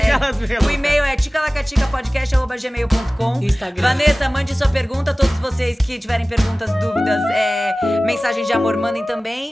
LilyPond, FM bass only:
\new Staff \with { instrumentName = "FM bass" } { \clef bass \time 4/4 \key fis \dorian \tempo 4 = 104 fis,,8 fis,,8 e,,8 e,,8 r8 fis,,8 a,,8 b,,8~ | b,,8 r16 b,,16 r16 b,,16 b,8. r16 fis,8 r16 b,,16 e,16 eis,16 | e,8 e,8 dis,8 dis,8 r8 e,8 fis,8 g,8 | r1 | }